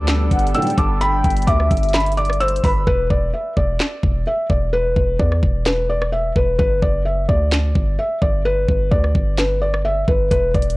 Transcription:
0.00 0.29 D2 loud
0.00 2.83 G3 medium
0.00 2.83 B3 medium
0.00 2.83 D4 medium
0.00 2.83 A4 medium
0.00 0.50 D6 medium
0.08 snare loud
0.08 clap loud
0.08 closed hi-hat medium
0.31 0.54 G1 loud
0.31 0.53 F#5 medium
0.31 kick loud
0.31 closed hi-hat medium
0.39 closed hi-hat medium
0.47 closed hi-hat medium
0.54 0.69 B1 loud
0.54 0.69 A2 loud
0.54 0.69 D3 loud
0.54 0.77 G5 medium
0.54 0.74 E6 medium
0.54 closed hi-hat medium
0.62 closed hi-hat medium
0.67 closed hi-hat soft
0.70 closed hi-hat medium
0.78 1.22 G1 loud
0.78 1.00 A5 medium
0.78 0.97 D6 medium
0.78 kick loud
0.78 closed hi-hat medium
1.01 1.45 G5 loud
1.01 1.45 B5 loud
1.01 closed hi-hat medium
1.24 1.47 G1 loud
1.24 kick medium
1.24 closed hi-hat medium
1.30 closed hi-hat medium
1.37 closed hi-hat medium
1.42 closed hi-hat medium
1.47 1.70 D2 loud
1.47 2.13 E5 medium
1.47 1.91 D6 medium
1.47 kick loud
1.47 closed hi-hat medium
1.60 cross-stick medium
1.71 2.60 G1 loud
1.71 kick medium
1.71 closed hi-hat medium
1.77 closed hi-hat medium
1.83 closed hi-hat medium
1.89 closed hi-hat soft
1.94 2.13 B5 medium
1.94 snare loud
1.94 clap loud
1.94 closed hi-hat medium
2.00 closed hi-hat medium
2.06 closed hi-hat medium
2.12 closed hi-hat medium
2.17 2.39 D5 medium
2.17 2.37 D6 medium
2.17 closed hi-hat soft
2.25 closed hi-hat medium
2.30 cross-stick loud
2.30 closed hi-hat medium
2.40 2.63 C5 medium
2.40 2.60 E6 medium
2.40 closed hi-hat medium
2.48 closed hi-hat medium
2.56 closed hi-hat medium
2.64 2.86 G1 loud
2.64 2.86 B4 medium
2.64 2.83 B5 medium
2.64 kick loud
2.64 open hi-hat medium
2.87 3.09 E1 loud
2.87 3.06 B4 loud
2.87 kick loud
3.10 3.33 E1 loud
3.10 3.30 D5 medium
3.10 kick medium
3.34 3.53 E5 medium
3.57 3.79 E1 loud
3.57 4.22 D5 medium
3.57 kick medium
3.80 snare loud
3.80 clap medium
4.03 4.26 E1 loud
4.03 kick loud
4.27 4.46 E5 medium
4.50 4.94 E1 loud
4.50 4.69 D5 medium
4.50 kick loud
4.73 5.17 B4 loud
4.96 5.19 E1 loud
4.96 kick medium
5.19 5.42 E2 loud
5.19 5.63 D5 medium
5.19 kick medium
5.32 cross-stick medium
5.43 6.32 E1 loud
5.43 kick medium
5.66 5.85 B4 medium
5.66 snare loud
5.66 clap loud
5.90 6.09 D5 medium
6.02 cross-stick loud
6.12 6.32 E5 medium
6.36 6.58 E1 loud
6.36 6.55 B4 medium
6.36 kick loud
6.59 6.81 G1 loud
6.59 6.78 B4 loud
6.59 kick loud
6.82 7.27 F#1 loud
6.82 7.02 D5 medium
6.82 kick medium
7.05 7.25 E5 medium
7.29 7.74 D2 loud
7.29 7.94 D5 medium
7.29 kick medium
7.52 snare loud
7.52 clap loud
7.75 7.98 G1 loud
7.75 kick loud
7.99 8.18 E5 medium
8.22 8.66 G1 loud
8.22 8.41 D5 medium
8.22 kick loud
8.45 8.89 B4 loud
8.68 8.91 G1 loud
8.68 kick medium
8.91 9.14 D2 loud
8.91 9.35 D5 medium
8.91 kick medium
9.04 cross-stick medium
9.15 10.04 G1 loud
9.15 kick medium
9.38 9.58 B4 medium
9.38 snare loud
9.38 clap loud
9.62 9.81 D5 medium
9.74 cross-stick loud
9.85 10.04 E5 medium
10.08 10.30 G1 loud
10.08 10.28 B4 medium
10.08 kick loud
10.31 10.54 E1 loud
10.31 10.50 B4 loud
10.31 kick loud
10.31 closed hi-hat medium
10.54 10.76 E1 loud
10.54 10.74 D5 medium
10.54 kick medium
10.54 closed hi-hat soft
10.62 closed hi-hat medium
10.70 closed hi-hat medium

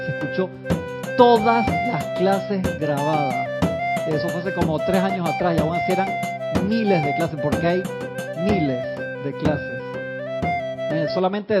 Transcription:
0.00 0.70 C3 medium
0.00 0.71 G3 medium
0.00 0.41 C5 medium
0.05 frame drum soft
0.21 frame drum medium
0.54 frame drum soft
0.64 0.74 C5 medium
0.70 4.60 C3 medium
0.70 4.59 G3 medium
0.70 1.04 B4 medium
0.70 riq medium
0.70 frame drum medium
0.88 riq soft
1.03 1.40 C5 medium
1.03 riq medium
1.19 riq soft
1.19 frame drum medium
1.36 1.70 G5 loud
1.36 riq medium
1.67 1.93 F5 loud
1.67 riq medium
1.67 frame drum medium
1.85 riq soft
1.93 2.04 F5 medium
2.00 2.50 E5 loud
2.00 riq medium
2.16 riq soft
2.16 frame drum medium
2.32 riq medium
2.64 2.80 C5 medium
2.64 riq medium
2.64 frame drum medium
2.81 2.96 D5 loud
2.81 riq soft
2.97 3.15 A5 loud
2.97 riq medium
3.13 3.33 G5 loud
3.13 riq soft
3.13 frame drum medium
3.30 3.47 F5 medium
3.30 riq medium
3.46 3.62 D5 medium
3.62 3.81 E5 medium
3.62 riq medium
3.62 frame drum medium
3.79 3.98 F5 medium
3.96 4.11 E5 medium
3.96 riq medium
4.11 4.42 D5 medium
4.11 riq soft
4.11 frame drum medium
4.28 riq medium
4.28 frame drum soft
4.45 4.60 C5 medium
4.45 frame drum soft
4.61 8.47 C3 medium
4.61 8.47 G3 medium
4.61 riq medium
4.61 frame drum medium
4.78 5.08 E5 medium
4.78 riq soft
4.94 riq medium
5.09 5.15 F5 medium
5.09 riq soft
5.09 frame drum medium
5.24 5.42 G5 medium
5.24 riq medium
5.40 5.59 D5 medium
5.58 5.72 E5 medium
5.58 riq medium
5.58 frame drum medium
5.72 5.91 F5 medium
5.72 riq soft
5.90 6.09 G5 medium
5.90 riq medium
6.07 6.39 F5 medium
6.07 riq soft
6.07 frame drum medium
6.23 riq medium
6.39 6.57 E5 medium
6.55 6.70 B4 medium
6.55 riq medium
6.55 frame drum loud
6.70 6.85 C5 medium
6.70 riq soft
6.86 7.05 G5 loud
7.03 7.20 F5 medium
7.03 riq soft
7.03 frame drum medium
7.20 riq medium
7.37 7.52 D5 medium
7.52 7.83 C5 medium
7.52 riq medium
7.52 frame drum medium
7.70 riq soft
7.84 8.04 B4 medium
7.84 riq medium
7.84 frame drum soft
8.01 8.09 C5 medium
8.01 riq soft
8.01 frame drum medium
8.07 8.16 B4 medium
8.15 8.29 C5 medium
8.15 riq medium
8.28 8.35 D5 medium
8.33 8.52 E5 medium
8.33 riq soft
8.49 11.20 C3 medium
8.49 11.20 G3 medium
8.49 8.68 F5 medium
8.49 frame drum medium
8.66 8.85 E5 medium
8.66 frame drum soft
8.82 8.97 D5 medium
8.82 frame drum soft
8.97 9.17 C5 medium
8.97 frame drum medium
9.15 9.31 B4 medium
9.32 9.49 B4 medium
9.45 9.81 C5 medium
9.45 frame drum medium
9.62 frame drum soft
9.78 9.96 B4 medium
9.78 frame drum soft
9.94 10.21 C5 medium
9.94 frame drum medium
10.19 10.28 D5 medium
10.27 10.42 E5 medium
10.42 10.61 F5 medium
10.42 frame drum medium
10.58 10.76 E5 medium
10.58 frame drum soft
10.74 10.93 E5 medium
10.74 frame drum soft
10.90 11.09 D5 medium
10.90 frame drum medium
11.07 11.20 E5 medium

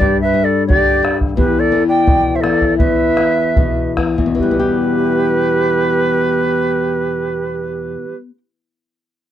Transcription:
0.00 1.34 G2 medium
0.00 0.21 G4 medium
0.00 0.20 D5 medium
0.00 bombo low medium
0.21 0.45 B4 medium
0.21 0.46 E5 medium
0.34 0.68 G3 medium
0.43 0.68 A4 medium
0.43 0.66 D5 medium
0.67 1.02 D3 medium
0.67 1.17 G4 medium
0.67 1.16 D5 medium
0.67 bombo low medium
1.03 1.37 G3 soft
1.03 bombo rim medium
1.21 bombo low medium
1.36 2.76 E2 medium
1.36 1.60 G4 medium
1.36 1.61 B4 medium
1.36 bombo low medium
1.59 1.83 A4 medium
1.59 1.84 D5 medium
1.72 2.06 E3 medium
1.88 2.37 D5 medium
1.88 2.37 G5 medium
2.07 2.42 B2 medium
2.07 bombo low medium
2.35 2.42 C5 soft
2.35 2.43 E5 medium
2.41 2.79 E3 medium
2.41 2.77 A4 medium
2.41 2.77 D5 medium
2.41 bombo rim medium
2.62 bombo low medium
2.78 4.17 E2 medium
2.78 3.92 B4 medium
2.78 3.92 E5 medium
2.78 bombo low medium
3.17 3.55 E3 soft
3.17 bombo rim medium
3.56 3.96 B2 medium
3.56 bombo low medium
3.97 4.33 E3 soft
3.97 bombo rim medium
3.97 bombo low soft
4.18 7.96 E2 medium
4.18 bombo low medium
4.26 8.04 B2 soft
4.35 8.12 E3 soft
4.35 8.16 G4 medium
4.35 8.16 B4 medium
4.39 8.20 G3 soft
4.39 bombo low medium
4.51 8.29 B3 soft
4.59 8.37 G4 medium

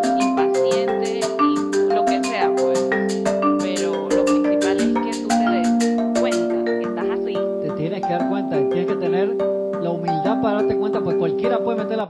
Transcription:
0.00 0.37 C4 medium
0.00 0.54 E5 medium
0.00 0.37 F5 medium
0.00 0.54 F5 medium
0.00 maracas medium
0.20 0.54 C4 medium
0.20 maracas medium
0.37 0.71 G4 medium
0.37 0.88 G5 medium
0.54 0.88 C5 medium
0.54 maracas medium
0.71 1.05 G3 medium
0.71 maracas medium
0.88 1.22 G3 medium
0.88 1.40 A4 medium
1.05 maracas medium
1.22 1.55 G3 medium
1.22 1.73 E5 medium
1.22 maracas medium
1.39 1.73 D4 medium
1.56 1.73 G3 medium
1.56 maracas soft
1.73 1.90 G4 medium
1.73 maracas medium
1.90 2.41 F5 medium
2.07 2.41 C4 medium
2.07 2.58 E5 medium
2.07 2.58 F5 medium
2.07 maracas medium
2.23 2.58 C4 medium
2.23 maracas medium
2.41 2.75 G4 medium
2.41 2.92 G5 medium
2.57 2.92 C5 medium
2.57 maracas medium
2.75 3.09 G3 medium
2.75 maracas medium
2.92 3.26 G3 medium
2.92 3.43 A4 medium
3.09 maracas medium
3.25 3.58 G3 medium
3.25 3.77 D5 medium
3.25 3.77 E5 medium
3.25 maracas medium
3.42 3.77 D4 medium
3.59 3.94 G3 medium
3.59 maracas medium
3.76 4.11 G4 medium
3.76 maracas medium
3.93 4.45 C5 medium
4.10 4.43 D4 medium
4.10 4.62 A#4 medium
4.10 4.62 C5 medium
4.10 maracas medium
4.27 4.61 D4 medium
4.27 maracas medium
4.44 4.78 D4 medium
4.44 4.96 D5 medium
4.61 4.96 G4 medium
4.61 maracas medium
4.78 5.13 A#3 medium
4.78 maracas medium
4.95 5.30 A#3 medium
4.95 5.47 C5 medium
5.12 maracas medium
5.30 5.63 A#3 medium
5.30 5.81 F5 medium
5.30 5.81 G5 medium
5.30 maracas medium
5.47 5.81 F4 medium
5.64 5.98 A#3 medium
5.64 maracas medium
5.80 6.15 A#4 medium
5.80 maracas medium
5.98 6.49 E5 medium
6.15 6.49 F4 medium
6.15 6.66 D5 medium
6.15 6.66 E5 medium
6.15 maracas medium
6.32 6.66 F4 medium
6.32 maracas medium
6.50 6.83 F4 medium
6.66 7.00 A#4 medium
6.84 7.18 G3 medium
7.01 7.52 G4 medium
7.35 7.68 G3 medium
7.35 7.86 D5 medium
7.69 7.86 G3 medium
8.03 8.54 G5 medium
8.20 8.54 C4 medium
8.20 8.71 E5 medium
8.54 8.88 G4 medium
8.71 9.05 C5 medium
8.88 9.22 G3 medium
9.05 9.56 G4 medium
9.40 9.72 G3 medium
9.40 9.90 D5 medium
9.73 9.90 G3 medium
10.08 10.59 G5 medium
10.25 10.59 C4 medium
10.25 10.76 E5 medium
10.59 10.93 G4 medium
10.93 11.27 G3 medium
11.10 11.61 G4 medium
11.44 11.77 G3 medium
11.44 11.95 D5 medium
11.78 12.01 G3 medium

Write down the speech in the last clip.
impaciente y lo que sea, pues. Pero lo principal es que tú te des cuenta que estás así. Te tienes que dar cuenta, tienes que tener la humildad para darte cuenta, pues cualquiera puede meter la